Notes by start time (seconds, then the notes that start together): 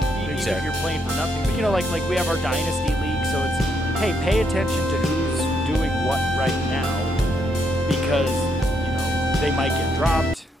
0.01 F1 F2 F3 C4 F4 A4 C5 G5, kick, closed hi-hat
0.37 F3, closed hi-hat
0.73 A3, closed hi-hat
1.09 C4 F5 E6, closed hi-hat
1.44 A3 C5, kick, closed hi-hat
1.81 F3, closed hi-hat
2.17 C4, closed hi-hat
2.51 F3 C5 A5, closed hi-hat
2.88 E1 E3 C4 D4 A#4 C5 G5, kick, closed hi-hat
3.23 C4, closed hi-hat
3.60 kick, snare, closed hi-hat
3.95 G4 F5 E6, closed hi-hat
4.31 E4 C5, kick, closed hi-hat
4.68 C4, closed hi-hat
5.03 G4, snare, closed hi-hat
5.38 C4 C5 A5, closed hi-hat
5.75 F1 F2 F3 F4 A4 C5 G5, kick, closed hi-hat
6.11 F3, closed hi-hat
6.47 A3, snare, closed hi-hat
6.83 C4 F5 E6, closed hi-hat
7.19 A3 C5, kick, closed hi-hat
7.55 F3, closed hi-hat
7.91 C4, snare, closed hi-hat
8.26 F3 C5 A5, closed hi-hat
8.61 E1 C3 E3 D4 A#4 C5 G5, kick, closed hi-hat
8.98 C4, closed hi-hat
9.34 E4, kick, snare, closed hi-hat
9.70 G4 E5, closed hi-hat
10.06 E4 E5, kick, closed hi-hat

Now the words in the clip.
e- even if you're playing for nothing. But you know, like like we have our dynasty league, so it's hey, pay attention to who's doing what right now, because you know they might get dropped,